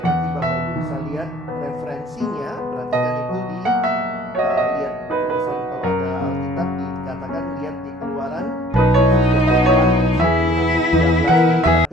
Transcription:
0.04 grand piano E2 F#5
0.40 grand piano B2 E5
0.76 grand piano D#3
1.48 grand piano B3
2.20 grand piano G#3
2.57 grand piano B3
2.93 grand piano B2 D#5
3.29 grand piano F#3
3.65 grand piano A#3 F#5
3.84 grand piano E5
4.35 grand piano F#4 C#5 D#5
4.50 grand piano E5
4.57 grand piano D#5
5.10 grand piano D#4 B4
5.30 grand piano B4
5.47 grand piano F#4
5.83 grand piano F#2 A#4
6.20 grand piano C#3
6.56 grand piano F#3
7.29 grand piano C#4
8.01 grand piano A#3
8.38 grand piano C#4
8.74 fingered electric bass B1, grand piano B2 B4, cello D#4
8.78 grand piano D#4
8.94 grand piano E4 C#5
9.11 grand piano F#3
9.47 grand piano B3 F#4 D#5
9.66 grand piano E4 C#5
9.84 grand piano F#3
10.20 fingered electric bass E2, grand piano E3 G#4 E5, cello E4
10.57 grand piano B3
10.93 fingered electric bass E2, grand piano E3
11.27 fingered electric bass E3, grand piano B3 F#5
11.32 grand piano A#4
11.64 fingered electric bass E2, grand piano E3 G#4 E5, cello G#4

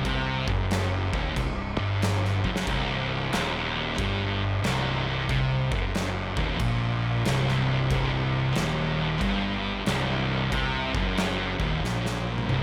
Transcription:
0.04 fingered electric bass C2, distorted electric guitar C3, kick, crash
0.47 fingered electric bass F#1, distorted electric guitar F#2, kick
0.71 snare, crash
1.13 fingered electric bass D#1, distorted electric guitar D#2, kick
1.36 fingered electric bass C1, distorted electric guitar C2, kick, crash
1.78 fingered electric bass G1, distorted electric guitar G2
2.02 snare, crash
2.25 snare
2.44 fingered electric bass F#1, distorted electric guitar F#2, kick
2.56 snare
2.67 fingered electric bass C1, distorted electric guitar C2, kick, crash
3.33 fingered electric bass D#1, distorted electric guitar D#2, snare, crash
3.98 fingered electric bass G1, distorted electric guitar G2, kick, crash
4.63 fingered electric bass C1, distorted electric guitar C2, snare, crash
5.29 fingered electric bass C2, distorted electric guitar C3, kick, crash
5.72 fingered electric bass F#1, distorted electric guitar F#2, kick
5.95 snare, crash
6.37 fingered electric bass D#1, distorted electric guitar D#2, kick
6.59 fingered electric bass A#1, distorted electric guitar A#2, kick, crash
7.25 fingered electric bass C1, distorted electric guitar C2, snare, crash
7.48 snare
7.90 fingered electric bass C1, distorted electric guitar C2, kick, crash
8.55 fingered electric bass D#1, distorted electric guitar D#2, snare, crash
9.21 fingered electric bass G1, distorted electric guitar G2, kick, crash
9.86 fingered electric bass C1, distorted electric guitar C2, snare, crash
10.52 fingered electric bass C2, distorted electric guitar C3, kick, crash
10.94 fingered electric bass F#1, distorted electric guitar F#2, kick
11.17 snare, crash
11.60 fingered electric bass D#1, distorted electric guitar D#2, kick
11.83 fingered electric bass A#1, distorted electric guitar A#2, snare
12.06 snare
12.38 high tom
12.49 fingered electric bass C1, distorted electric guitar C2, mid tom

